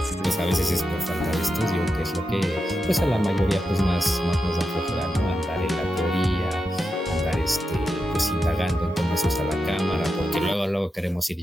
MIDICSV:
0, 0, Header, 1, 8, 480
1, 0, Start_track
1, 0, Key_signature, -6, "minor"
1, 0, Tempo, 545455
1, 692, Time_signature, 4, 2, 24, 8
1, 9266, End_track
2, 0, Start_track
2, 0, Title_t, "Analog synth pad"
2, 0, Program_c, 0, 89
2, 0, Note_on_c, 0, 68, 76
2, 0, Note_on_c, 0, 75, 77
2, 0, Note_on_c, 0, 85, 89
2, 437, Note_off_c, 0, 68, 0
2, 437, Note_off_c, 0, 75, 0
2, 439, Note_off_c, 0, 85, 0
2, 458, Note_on_c, 0, 77, 70
2, 459, Note_on_c, 0, 87, 85
2, 460, Note_on_c, 0, 54, 78
2, 2594, Note_off_c, 0, 54, 0
2, 2594, Note_off_c, 0, 87, 0
2, 2611, Note_on_c, 0, 68, 81
2, 2611, Note_on_c, 0, 85, 91
2, 4500, Note_off_c, 0, 77, 0
2, 4512, Note_off_c, 0, 68, 0
2, 4534, Note_on_c, 0, 78, 73
2, 4537, Note_on_c, 0, 70, 82
2, 6434, Note_off_c, 0, 78, 0
2, 6435, Note_off_c, 0, 70, 0
2, 6452, Note_on_c, 0, 75, 72
2, 6455, Note_on_c, 0, 68, 81
2, 8096, Note_off_c, 0, 85, 0
2, 8115, Note_off_c, 0, 75, 0
2, 8116, Note_off_c, 0, 68, 0
2, 8131, Note_on_c, 0, 54, 77
2, 8131, Note_on_c, 0, 87, 88
2, 8132, Note_on_c, 0, 77, 71
2, 9266, Note_off_c, 0, 54, 0
2, 9266, Note_off_c, 0, 77, 0
2, 9266, Note_off_c, 0, 87, 0
2, 9266, End_track
3, 0, Start_track
3, 0, Title_t, "Alto saxophone"
3, 0, Program_c, 1, 65
3, 0, Note_on_c, 1, 68, 94
3, 89, Note_off_c, 1, 68, 0
3, 219, Note_on_c, 1, 70, 104
3, 439, Note_off_c, 1, 70, 0
3, 462, Note_on_c, 1, 68, 91
3, 703, Note_on_c, 1, 66, 96
3, 716, Note_off_c, 1, 68, 0
3, 938, Note_off_c, 1, 66, 0
3, 944, Note_on_c, 1, 66, 88
3, 1183, Note_on_c, 1, 65, 95
3, 1196, Note_off_c, 1, 66, 0
3, 1423, Note_on_c, 1, 66, 92
3, 1436, Note_off_c, 1, 65, 0
3, 1900, Note_off_c, 1, 66, 0
3, 2140, Note_on_c, 1, 73, 124
3, 2583, Note_off_c, 1, 73, 0
3, 2627, Note_on_c, 1, 70, 105
3, 2843, Note_off_c, 1, 70, 0
3, 2867, Note_on_c, 1, 70, 98
3, 3045, Note_off_c, 1, 70, 0
3, 3045, Note_on_c, 1, 70, 71
3, 3105, Note_on_c, 1, 68, 103
3, 3118, Note_off_c, 1, 70, 0
3, 3338, Note_off_c, 1, 68, 0
3, 3343, Note_on_c, 1, 68, 110
3, 4022, Note_off_c, 1, 68, 0
3, 4066, Note_on_c, 1, 68, 106
3, 4546, Note_on_c, 1, 70, 104
3, 4559, Note_off_c, 1, 68, 0
3, 5019, Note_off_c, 1, 70, 0
3, 5022, Note_on_c, 1, 66, 91
3, 5241, Note_off_c, 1, 66, 0
3, 5266, Note_on_c, 1, 66, 103
3, 5706, Note_off_c, 1, 66, 0
3, 5745, Note_on_c, 1, 66, 85
3, 5850, Note_off_c, 1, 66, 0
3, 5982, Note_on_c, 1, 73, 103
3, 6423, Note_off_c, 1, 73, 0
3, 6456, Note_on_c, 1, 70, 100
3, 6939, Note_on_c, 1, 68, 94
3, 6952, Note_off_c, 1, 70, 0
3, 7169, Note_off_c, 1, 68, 0
3, 7174, Note_on_c, 1, 68, 89
3, 7622, Note_off_c, 1, 68, 0
3, 7903, Note_on_c, 1, 70, 100
3, 8380, Note_on_c, 1, 66, 99
3, 8394, Note_off_c, 1, 70, 0
3, 8616, Note_off_c, 1, 66, 0
3, 8623, Note_on_c, 1, 68, 104
3, 9064, Note_off_c, 1, 68, 0
3, 9104, Note_on_c, 1, 70, 113
3, 9266, Note_off_c, 1, 70, 0
3, 9266, End_track
4, 0, Start_track
4, 0, Title_t, "Grand piano"
4, 0, Program_c, 2, 0
4, 0, Control_c, 2, 64, 127
4, 0, Note_on_c, 2, 61, 75
4, 0, Note_on_c, 2, 63, 72
4, 0, Note_on_c, 2, 68, 80
4, 279, Note_off_c, 2, 61, 0
4, 282, Note_off_c, 2, 63, 0
4, 284, Note_off_c, 2, 68, 0
4, 329, Note_on_c, 2, 61, 72
4, 335, Note_on_c, 2, 63, 66
4, 340, Note_on_c, 2, 68, 80
4, 439, Note_off_c, 2, 63, 0
4, 447, Note_on_c, 2, 54, 86
4, 450, Note_on_c, 2, 58, 75
4, 451, Note_off_c, 2, 61, 0
4, 452, Note_on_c, 2, 63, 75
4, 455, Note_on_c, 2, 65, 76
4, 456, Note_off_c, 2, 68, 0
4, 458, Note_on_c, 2, 70, 88
4, 464, Control_c, 2, 64, 0
4, 630, Control_c, 2, 64, 127
4, 1013, Note_off_c, 2, 54, 0
4, 1014, Note_off_c, 2, 58, 0
4, 1015, Note_off_c, 2, 63, 0
4, 1016, Note_off_c, 2, 65, 0
4, 1018, Note_off_c, 2, 70, 0
4, 1049, Note_on_c, 2, 54, 78
4, 1052, Note_on_c, 2, 58, 71
4, 1054, Note_on_c, 2, 63, 74
4, 1057, Note_on_c, 2, 65, 69
4, 1060, Note_on_c, 2, 68, 69
4, 1113, Note_off_c, 2, 68, 0
4, 1117, Note_on_c, 2, 70, 89
4, 1388, Note_off_c, 2, 54, 0
4, 1389, Note_off_c, 2, 58, 0
4, 1391, Note_off_c, 2, 63, 0
4, 1392, Note_off_c, 2, 65, 0
4, 1406, Note_off_c, 2, 70, 0
4, 1408, Note_on_c, 2, 54, 74
4, 1412, Note_on_c, 2, 58, 69
4, 1414, Note_on_c, 2, 63, 69
4, 1416, Note_on_c, 2, 77, 70
4, 1419, Note_on_c, 2, 70, 82
4, 2198, Note_off_c, 2, 54, 0
4, 2200, Note_off_c, 2, 58, 0
4, 2201, Note_off_c, 2, 63, 0
4, 2202, Note_off_c, 2, 77, 0
4, 2204, Note_off_c, 2, 70, 0
4, 2247, Note_on_c, 2, 54, 78
4, 2251, Note_on_c, 2, 58, 69
4, 2254, Note_on_c, 2, 63, 73
4, 2256, Note_on_c, 2, 65, 73
4, 2259, Note_on_c, 2, 70, 86
4, 2587, Note_off_c, 2, 54, 0
4, 2589, Note_off_c, 2, 58, 0
4, 2591, Note_off_c, 2, 63, 0
4, 2592, Note_off_c, 2, 65, 0
4, 2593, Note_off_c, 2, 70, 0
4, 2608, Note_on_c, 2, 61, 82
4, 2614, Note_on_c, 2, 65, 69
4, 2619, Note_on_c, 2, 68, 88
4, 2623, Control_c, 2, 64, 0
4, 2775, Control_c, 2, 64, 127
4, 2948, Note_off_c, 2, 61, 0
4, 2950, Note_off_c, 2, 65, 0
4, 2953, Note_off_c, 2, 68, 0
4, 2969, Note_on_c, 2, 61, 76
4, 2974, Note_on_c, 2, 65, 75
4, 2980, Note_on_c, 2, 68, 86
4, 3308, Note_off_c, 2, 61, 0
4, 3311, Note_off_c, 2, 65, 0
4, 3313, Note_off_c, 2, 68, 0
4, 3327, Note_on_c, 2, 61, 75
4, 3331, Note_on_c, 2, 65, 66
4, 3336, Note_on_c, 2, 68, 83
4, 4118, Note_off_c, 2, 61, 0
4, 4120, Note_off_c, 2, 65, 0
4, 4122, Note_off_c, 2, 68, 0
4, 4167, Note_on_c, 2, 61, 78
4, 4172, Note_on_c, 2, 65, 73
4, 4178, Note_on_c, 2, 68, 87
4, 4507, Note_off_c, 2, 61, 0
4, 4510, Note_off_c, 2, 65, 0
4, 4513, Note_off_c, 2, 68, 0
4, 4528, Note_on_c, 2, 61, 83
4, 4535, Note_on_c, 2, 66, 69
4, 4539, Note_on_c, 2, 70, 84
4, 4545, Control_c, 2, 64, 0
4, 4683, Control_c, 2, 64, 127
4, 4868, Note_off_c, 2, 61, 0
4, 4871, Note_off_c, 2, 66, 0
4, 4873, Note_off_c, 2, 70, 0
4, 4887, Note_on_c, 2, 61, 77
4, 4892, Note_on_c, 2, 66, 72
4, 4897, Note_on_c, 2, 70, 86
4, 5227, Note_off_c, 2, 61, 0
4, 5230, Note_off_c, 2, 66, 0
4, 5232, Note_off_c, 2, 70, 0
4, 5244, Note_on_c, 2, 61, 74
4, 5250, Note_on_c, 2, 66, 72
4, 5255, Note_on_c, 2, 70, 82
4, 6036, Note_off_c, 2, 61, 0
4, 6039, Note_off_c, 2, 66, 0
4, 6042, Note_off_c, 2, 70, 0
4, 6087, Note_on_c, 2, 61, 78
4, 6092, Note_on_c, 2, 66, 72
4, 6097, Note_on_c, 2, 68, 66
4, 6152, Note_off_c, 2, 68, 0
4, 6155, Note_on_c, 2, 70, 82
4, 6427, Note_off_c, 2, 61, 0
4, 6430, Note_off_c, 2, 66, 0
4, 6446, Note_on_c, 2, 61, 78
4, 6450, Note_on_c, 2, 63, 68
4, 6457, Note_on_c, 2, 68, 85
4, 6461, Note_off_c, 2, 70, 0
4, 6463, Control_c, 2, 64, 0
4, 6628, Control_c, 2, 64, 127
4, 6787, Note_off_c, 2, 61, 0
4, 6789, Note_off_c, 2, 63, 0
4, 6792, Note_off_c, 2, 68, 0
4, 6806, Note_on_c, 2, 61, 77
4, 6812, Note_on_c, 2, 63, 71
4, 6817, Note_on_c, 2, 68, 83
4, 7147, Note_off_c, 2, 61, 0
4, 7150, Note_off_c, 2, 63, 0
4, 7152, Note_off_c, 2, 68, 0
4, 7166, Note_on_c, 2, 61, 74
4, 7171, Note_on_c, 2, 63, 69
4, 7178, Note_on_c, 2, 68, 82
4, 7957, Note_off_c, 2, 61, 0
4, 7960, Note_off_c, 2, 63, 0
4, 7963, Note_off_c, 2, 68, 0
4, 8005, Note_on_c, 2, 61, 75
4, 8010, Note_on_c, 2, 63, 72
4, 8016, Note_on_c, 2, 68, 88
4, 8122, Note_off_c, 2, 63, 0
4, 8129, Note_off_c, 2, 61, 0
4, 8129, Note_on_c, 2, 54, 79
4, 8133, Note_on_c, 2, 58, 72
4, 8134, Note_off_c, 2, 68, 0
4, 8135, Note_on_c, 2, 63, 74
4, 8137, Note_on_c, 2, 65, 76
4, 8140, Note_on_c, 2, 70, 91
4, 8144, Control_c, 2, 64, 0
4, 8326, Control_c, 2, 64, 127
4, 8694, Note_off_c, 2, 54, 0
4, 8695, Note_off_c, 2, 58, 0
4, 8696, Note_off_c, 2, 63, 0
4, 8697, Note_off_c, 2, 65, 0
4, 8699, Note_off_c, 2, 70, 0
4, 8727, Note_on_c, 2, 54, 75
4, 8730, Note_on_c, 2, 58, 69
4, 8734, Note_on_c, 2, 63, 72
4, 8736, Note_on_c, 2, 65, 70
4, 8738, Note_on_c, 2, 70, 83
4, 9067, Note_off_c, 2, 54, 0
4, 9069, Note_off_c, 2, 58, 0
4, 9071, Note_off_c, 2, 63, 0
4, 9072, Note_off_c, 2, 65, 0
4, 9072, Note_off_c, 2, 70, 0
4, 9086, Note_on_c, 2, 54, 73
4, 9088, Note_on_c, 2, 58, 66
4, 9090, Note_on_c, 2, 63, 69
4, 9093, Note_on_c, 2, 65, 68
4, 9096, Note_on_c, 2, 70, 84
4, 9266, Note_off_c, 2, 54, 0
4, 9266, Note_off_c, 2, 58, 0
4, 9266, Note_off_c, 2, 63, 0
4, 9266, Note_off_c, 2, 65, 0
4, 9266, Note_off_c, 2, 70, 0
4, 9266, End_track
5, 0, Start_track
5, 0, Title_t, "Clean electric guitar"
5, 0, Program_c, 3, 27
5, 0, Note_on_c, 3, 51, 86
5, 0, Note_on_c, 3, 56, 63
5, 0, Note_on_c, 3, 61, 67
5, 0, Note_on_c, 3, 68, 64
5, 205, Note_off_c, 3, 61, 0
5, 215, Note_on_c, 3, 61, 68
5, 449, Note_off_c, 3, 51, 0
5, 452, Note_on_c, 3, 54, 89
5, 501, Note_off_c, 3, 56, 0
5, 501, Note_off_c, 3, 61, 0
5, 501, Note_off_c, 3, 68, 0
5, 681, Note_off_c, 3, 54, 0
5, 692, Note_on_c, 3, 54, 90
5, 933, Note_on_c, 3, 58, 66
5, 1175, Note_on_c, 3, 63, 65
5, 1414, Note_on_c, 3, 65, 70
5, 1642, Note_off_c, 3, 63, 0
5, 1652, Note_on_c, 3, 63, 66
5, 1889, Note_off_c, 3, 65, 0
5, 1892, Note_on_c, 3, 65, 68
5, 2122, Note_off_c, 3, 63, 0
5, 2133, Note_on_c, 3, 63, 66
5, 2361, Note_off_c, 3, 58, 0
5, 2372, Note_on_c, 3, 58, 70
5, 2607, Note_off_c, 3, 54, 0
5, 2611, Note_on_c, 3, 53, 87
5, 2660, Note_off_c, 3, 58, 0
5, 2660, Note_off_c, 3, 63, 0
5, 2853, Note_on_c, 3, 56, 65
5, 3094, Note_on_c, 3, 61, 69
5, 3330, Note_off_c, 3, 65, 0
5, 3333, Note_on_c, 3, 65, 71
5, 3569, Note_off_c, 3, 61, 0
5, 3573, Note_on_c, 3, 61, 69
5, 3802, Note_off_c, 3, 65, 0
5, 3813, Note_on_c, 3, 65, 66
5, 4049, Note_off_c, 3, 61, 0
5, 4052, Note_on_c, 3, 61, 67
5, 4282, Note_off_c, 3, 56, 0
5, 4293, Note_on_c, 3, 56, 69
5, 4528, Note_off_c, 3, 56, 0
5, 4531, Note_off_c, 3, 53, 0
5, 4532, Note_on_c, 3, 58, 89
5, 4580, Note_off_c, 3, 65, 0
5, 4762, Note_off_c, 3, 58, 0
5, 4773, Note_on_c, 3, 58, 62
5, 5011, Note_off_c, 3, 61, 0
5, 5014, Note_on_c, 3, 61, 66
5, 5254, Note_on_c, 3, 66, 72
5, 5487, Note_off_c, 3, 61, 0
5, 5491, Note_on_c, 3, 61, 64
5, 5720, Note_off_c, 3, 66, 0
5, 5730, Note_on_c, 3, 66, 64
5, 5967, Note_off_c, 3, 61, 0
5, 5971, Note_on_c, 3, 61, 65
5, 6200, Note_off_c, 3, 58, 0
5, 6210, Note_on_c, 3, 58, 60
5, 6453, Note_on_c, 3, 51, 91
5, 6499, Note_off_c, 3, 58, 0
5, 6499, Note_off_c, 3, 61, 0
5, 6499, Note_off_c, 3, 66, 0
5, 6693, Note_on_c, 3, 56, 63
5, 6932, Note_on_c, 3, 61, 63
5, 7172, Note_on_c, 3, 68, 70
5, 7402, Note_off_c, 3, 61, 0
5, 7413, Note_on_c, 3, 61, 65
5, 7641, Note_off_c, 3, 68, 0
5, 7652, Note_on_c, 3, 68, 66
5, 7881, Note_off_c, 3, 61, 0
5, 7892, Note_on_c, 3, 61, 67
5, 8130, Note_off_c, 3, 51, 0
5, 8134, Note_on_c, 3, 54, 87
5, 8180, Note_off_c, 3, 56, 0
5, 8180, Note_off_c, 3, 61, 0
5, 8180, Note_off_c, 3, 68, 0
5, 8364, Note_off_c, 3, 54, 0
5, 8375, Note_on_c, 3, 54, 89
5, 8613, Note_on_c, 3, 58, 61
5, 8854, Note_on_c, 3, 63, 68
5, 9092, Note_on_c, 3, 65, 68
5, 9266, Note_off_c, 3, 54, 0
5, 9266, Note_off_c, 3, 58, 0
5, 9266, Note_off_c, 3, 63, 0
5, 9266, Note_off_c, 3, 65, 0
5, 9266, End_track
6, 0, Start_track
6, 0, Title_t, "Fretless electric bass"
6, 0, Program_c, 4, 35
6, 94, Note_on_c, 4, 42, 97
6, 183, Note_off_c, 4, 42, 0
6, 215, Note_on_c, 4, 44, 110
6, 304, Note_off_c, 4, 44, 0
6, 453, Note_on_c, 4, 39, 101
6, 543, Note_off_c, 4, 39, 0
6, 574, Note_on_c, 4, 38, 84
6, 663, Note_off_c, 4, 38, 0
6, 696, Note_on_c, 4, 39, 106
6, 874, Note_off_c, 4, 39, 0
6, 1053, Note_on_c, 4, 39, 105
6, 1142, Note_off_c, 4, 39, 0
6, 1295, Note_on_c, 4, 39, 114
6, 1384, Note_off_c, 4, 39, 0
6, 1413, Note_on_c, 4, 51, 98
6, 1593, Note_off_c, 4, 51, 0
6, 1651, Note_on_c, 4, 51, 111
6, 1831, Note_off_c, 4, 51, 0
6, 2012, Note_on_c, 4, 46, 96
6, 2102, Note_off_c, 4, 46, 0
6, 2134, Note_on_c, 4, 51, 100
6, 2223, Note_off_c, 4, 51, 0
6, 2375, Note_on_c, 4, 44, 96
6, 2464, Note_off_c, 4, 44, 0
6, 2495, Note_on_c, 4, 40, 92
6, 2584, Note_off_c, 4, 40, 0
6, 2614, Note_on_c, 4, 41, 113
6, 2793, Note_off_c, 4, 41, 0
6, 2974, Note_on_c, 4, 41, 94
6, 3063, Note_off_c, 4, 41, 0
6, 3215, Note_on_c, 4, 41, 96
6, 3304, Note_off_c, 4, 41, 0
6, 3336, Note_on_c, 4, 53, 104
6, 3514, Note_off_c, 4, 53, 0
6, 3572, Note_on_c, 4, 53, 108
6, 3752, Note_off_c, 4, 53, 0
6, 3935, Note_on_c, 4, 41, 92
6, 4024, Note_off_c, 4, 41, 0
6, 4054, Note_on_c, 4, 53, 98
6, 4143, Note_off_c, 4, 53, 0
6, 4296, Note_on_c, 4, 46, 97
6, 4384, Note_off_c, 4, 46, 0
6, 4414, Note_on_c, 4, 41, 96
6, 4503, Note_off_c, 4, 41, 0
6, 4534, Note_on_c, 4, 42, 107
6, 4713, Note_off_c, 4, 42, 0
6, 4893, Note_on_c, 4, 42, 99
6, 4983, Note_off_c, 4, 42, 0
6, 5133, Note_on_c, 4, 42, 99
6, 5223, Note_off_c, 4, 42, 0
6, 5252, Note_on_c, 4, 54, 92
6, 5432, Note_off_c, 4, 54, 0
6, 5491, Note_on_c, 4, 44, 97
6, 5671, Note_off_c, 4, 44, 0
6, 5853, Note_on_c, 4, 42, 89
6, 5942, Note_off_c, 4, 42, 0
6, 5973, Note_on_c, 4, 44, 88
6, 6063, Note_off_c, 4, 44, 0
6, 6211, Note_on_c, 4, 31, 85
6, 6392, Note_off_c, 4, 31, 0
6, 6451, Note_on_c, 4, 32, 107
6, 6631, Note_off_c, 4, 32, 0
6, 6812, Note_on_c, 4, 32, 100
6, 6902, Note_off_c, 4, 32, 0
6, 7052, Note_on_c, 4, 32, 107
6, 7176, Note_on_c, 4, 44, 96
6, 7189, Note_off_c, 4, 32, 0
6, 7354, Note_off_c, 4, 44, 0
6, 7410, Note_on_c, 4, 44, 96
6, 7591, Note_off_c, 4, 44, 0
6, 7773, Note_on_c, 4, 42, 94
6, 7863, Note_off_c, 4, 42, 0
6, 7894, Note_on_c, 4, 44, 109
6, 7983, Note_off_c, 4, 44, 0
6, 8132, Note_on_c, 4, 39, 102
6, 8222, Note_off_c, 4, 39, 0
6, 8252, Note_on_c, 4, 38, 85
6, 8342, Note_off_c, 4, 38, 0
6, 8373, Note_on_c, 4, 39, 106
6, 8552, Note_off_c, 4, 39, 0
6, 8733, Note_on_c, 4, 39, 103
6, 8822, Note_off_c, 4, 39, 0
6, 8973, Note_on_c, 4, 39, 109
6, 9063, Note_off_c, 4, 39, 0
6, 9093, Note_on_c, 4, 51, 98
6, 9266, Note_off_c, 4, 51, 0
6, 9266, End_track
7, 0, Start_track
7, 0, Title_t, "Muted fretless electric bass strokes"
7, 5734, Note_on_c, 9, 29, 50
7, 5822, Note_off_c, 9, 29, 0
7, 9266, End_track
8, 0, Start_track
8, 0, Title_t, "Drums"
8, 213, Note_on_c, 9, 54, 74
8, 216, Note_on_c, 9, 38, 116
8, 217, Note_on_c, 9, 42, 96
8, 301, Note_off_c, 9, 54, 0
8, 304, Note_off_c, 9, 38, 0
8, 305, Note_off_c, 9, 42, 0
8, 452, Note_on_c, 9, 42, 75
8, 454, Note_on_c, 9, 36, 109
8, 540, Note_off_c, 9, 42, 0
8, 542, Note_off_c, 9, 36, 0
8, 571, Note_on_c, 9, 42, 52
8, 659, Note_off_c, 9, 42, 0
8, 694, Note_on_c, 9, 42, 97
8, 782, Note_off_c, 9, 42, 0
8, 936, Note_on_c, 9, 42, 76
8, 1024, Note_off_c, 9, 42, 0
8, 1170, Note_on_c, 9, 42, 104
8, 1172, Note_on_c, 9, 54, 78
8, 1173, Note_on_c, 9, 38, 110
8, 1258, Note_off_c, 9, 42, 0
8, 1260, Note_off_c, 9, 54, 0
8, 1261, Note_off_c, 9, 38, 0
8, 1414, Note_on_c, 9, 42, 82
8, 1502, Note_off_c, 9, 42, 0
8, 1650, Note_on_c, 9, 42, 103
8, 1651, Note_on_c, 9, 36, 95
8, 1738, Note_off_c, 9, 42, 0
8, 1739, Note_off_c, 9, 36, 0
8, 1892, Note_on_c, 9, 42, 83
8, 1980, Note_off_c, 9, 42, 0
8, 2131, Note_on_c, 9, 54, 76
8, 2134, Note_on_c, 9, 38, 118
8, 2135, Note_on_c, 9, 42, 94
8, 2219, Note_off_c, 9, 54, 0
8, 2222, Note_off_c, 9, 38, 0
8, 2223, Note_off_c, 9, 42, 0
8, 2373, Note_on_c, 9, 42, 76
8, 2461, Note_off_c, 9, 42, 0
8, 2493, Note_on_c, 9, 42, 55
8, 2581, Note_off_c, 9, 42, 0
8, 2613, Note_on_c, 9, 36, 114
8, 2613, Note_on_c, 9, 42, 103
8, 2701, Note_off_c, 9, 36, 0
8, 2701, Note_off_c, 9, 42, 0
8, 2853, Note_on_c, 9, 42, 73
8, 2941, Note_off_c, 9, 42, 0
8, 2973, Note_on_c, 9, 36, 93
8, 3061, Note_off_c, 9, 36, 0
8, 3089, Note_on_c, 9, 42, 106
8, 3091, Note_on_c, 9, 54, 81
8, 3092, Note_on_c, 9, 38, 108
8, 3177, Note_off_c, 9, 42, 0
8, 3179, Note_off_c, 9, 54, 0
8, 3180, Note_off_c, 9, 38, 0
8, 3334, Note_on_c, 9, 42, 85
8, 3336, Note_on_c, 9, 36, 87
8, 3422, Note_off_c, 9, 42, 0
8, 3424, Note_off_c, 9, 36, 0
8, 3571, Note_on_c, 9, 36, 95
8, 3572, Note_on_c, 9, 42, 96
8, 3659, Note_off_c, 9, 36, 0
8, 3660, Note_off_c, 9, 42, 0
8, 3812, Note_on_c, 9, 36, 97
8, 3814, Note_on_c, 9, 42, 85
8, 3900, Note_off_c, 9, 36, 0
8, 3902, Note_off_c, 9, 42, 0
8, 4052, Note_on_c, 9, 54, 72
8, 4055, Note_on_c, 9, 38, 115
8, 4056, Note_on_c, 9, 42, 97
8, 4140, Note_off_c, 9, 54, 0
8, 4143, Note_off_c, 9, 38, 0
8, 4144, Note_off_c, 9, 42, 0
8, 4294, Note_on_c, 9, 42, 75
8, 4382, Note_off_c, 9, 42, 0
8, 4413, Note_on_c, 9, 42, 53
8, 4501, Note_off_c, 9, 42, 0
8, 4533, Note_on_c, 9, 36, 114
8, 4534, Note_on_c, 9, 42, 104
8, 4621, Note_off_c, 9, 36, 0
8, 4622, Note_off_c, 9, 42, 0
8, 4776, Note_on_c, 9, 42, 73
8, 4864, Note_off_c, 9, 42, 0
8, 5010, Note_on_c, 9, 42, 108
8, 5012, Note_on_c, 9, 54, 80
8, 5013, Note_on_c, 9, 38, 104
8, 5098, Note_off_c, 9, 42, 0
8, 5100, Note_off_c, 9, 54, 0
8, 5101, Note_off_c, 9, 38, 0
8, 5255, Note_on_c, 9, 42, 81
8, 5343, Note_off_c, 9, 42, 0
8, 5491, Note_on_c, 9, 36, 96
8, 5492, Note_on_c, 9, 42, 100
8, 5579, Note_off_c, 9, 36, 0
8, 5580, Note_off_c, 9, 42, 0
8, 5732, Note_on_c, 9, 42, 85
8, 5820, Note_off_c, 9, 42, 0
8, 5969, Note_on_c, 9, 54, 70
8, 5971, Note_on_c, 9, 38, 115
8, 5973, Note_on_c, 9, 42, 94
8, 6057, Note_off_c, 9, 54, 0
8, 6059, Note_off_c, 9, 38, 0
8, 6061, Note_off_c, 9, 42, 0
8, 6209, Note_on_c, 9, 46, 76
8, 6297, Note_off_c, 9, 46, 0
8, 6328, Note_on_c, 9, 42, 54
8, 6416, Note_off_c, 9, 42, 0
8, 6448, Note_on_c, 9, 42, 99
8, 6451, Note_on_c, 9, 36, 114
8, 6536, Note_off_c, 9, 42, 0
8, 6539, Note_off_c, 9, 36, 0
8, 6691, Note_on_c, 9, 42, 75
8, 6779, Note_off_c, 9, 42, 0
8, 6812, Note_on_c, 9, 36, 85
8, 6900, Note_off_c, 9, 36, 0
8, 6926, Note_on_c, 9, 39, 100
8, 6929, Note_on_c, 9, 42, 104
8, 6931, Note_on_c, 9, 38, 108
8, 6931, Note_on_c, 9, 54, 78
8, 7014, Note_off_c, 9, 39, 0
8, 7017, Note_off_c, 9, 42, 0
8, 7019, Note_off_c, 9, 38, 0
8, 7019, Note_off_c, 9, 54, 0
8, 7173, Note_on_c, 9, 42, 86
8, 7175, Note_on_c, 9, 36, 77
8, 7261, Note_off_c, 9, 42, 0
8, 7263, Note_off_c, 9, 36, 0
8, 7410, Note_on_c, 9, 36, 95
8, 7410, Note_on_c, 9, 42, 98
8, 7498, Note_off_c, 9, 36, 0
8, 7498, Note_off_c, 9, 42, 0
8, 7645, Note_on_c, 9, 39, 80
8, 7651, Note_on_c, 9, 36, 96
8, 7653, Note_on_c, 9, 42, 86
8, 7733, Note_off_c, 9, 39, 0
8, 7739, Note_off_c, 9, 36, 0
8, 7741, Note_off_c, 9, 42, 0
8, 7890, Note_on_c, 9, 54, 73
8, 7891, Note_on_c, 9, 39, 78
8, 7893, Note_on_c, 9, 38, 109
8, 7894, Note_on_c, 9, 42, 95
8, 7978, Note_off_c, 9, 54, 0
8, 7979, Note_off_c, 9, 39, 0
8, 7981, Note_off_c, 9, 38, 0
8, 7982, Note_off_c, 9, 42, 0
8, 8132, Note_on_c, 9, 36, 105
8, 8132, Note_on_c, 9, 42, 75
8, 8220, Note_off_c, 9, 36, 0
8, 8220, Note_off_c, 9, 42, 0
8, 8251, Note_on_c, 9, 42, 51
8, 8339, Note_off_c, 9, 42, 0
8, 8372, Note_on_c, 9, 42, 98
8, 8460, Note_off_c, 9, 42, 0
8, 8613, Note_on_c, 9, 42, 70
8, 8701, Note_off_c, 9, 42, 0
8, 8844, Note_on_c, 9, 39, 96
8, 8849, Note_on_c, 9, 42, 103
8, 8851, Note_on_c, 9, 38, 106
8, 8851, Note_on_c, 9, 54, 75
8, 8932, Note_off_c, 9, 39, 0
8, 8937, Note_off_c, 9, 42, 0
8, 8939, Note_off_c, 9, 38, 0
8, 8939, Note_off_c, 9, 54, 0
8, 9092, Note_on_c, 9, 42, 82
8, 9180, Note_off_c, 9, 42, 0
8, 9266, End_track
0, 0, End_of_file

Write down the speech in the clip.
pues a veces es por falta de estudio, que es lo que, pues a la mayoría, pues más, más nos da flojera, ¿no? Andar en la teoría, andar este, pues indagando en cómo se usa la cámara, porque luego, luego queremos ir